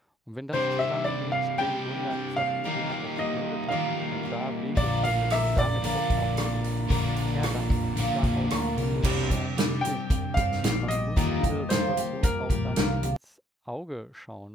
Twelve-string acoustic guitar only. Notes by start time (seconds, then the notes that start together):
0.53 C3 G3 C4 D4 G4
0.79 C4 D4 G4
1.04 G3 C4 D4 G4
1.58 C3 G3 C4 D4 G4
2.10 G3 C4 D4 G4
2.39 C4 D4 G4
2.64 D#3 F3 A#3 D#4 G4
2.90 A#3 D#4 G4
3.16 F3 A#3 D#4 G4
3.71 D#3 F3 A#3 D#4 G4
4.23 F3 A#3 D#4 G4
4.76 A#2 D3 F3 A#3 D4 A#4
5.04 F3 A#3 D4 A#4
5.31 F3 A#3 D4 A#4
5.84 A#2 D3 F3 A#3 D4 A#4
6.38 F3 A#3 D4 A#4
6.89 A#2 D3 F3 A#3 D4 A#4
7.43 F3 A#3 D4 A#4
7.98 A#2 D3 F3 A#3 D4 A#4
8.50 F3 A#3 D4 A#4
8.78 F3 A#3 D4 A#4
9.04 C3 G3 C4 D4 G4
9.30 C4 D4 G4
9.57 G3 C4 D4 G4
9.86 C4 D4 G4
10.38 C4 D4 G4
10.65 G3 C4 D4 G4
11.16 D#3 F3 A#3 F4 G4
11.44 A#3 F4 G4
11.71 F3 A#3 F4 G4
11.98 A#3 F4 G4
12.51 A#3 F4 G4
12.78 F3 A#3 F4 G4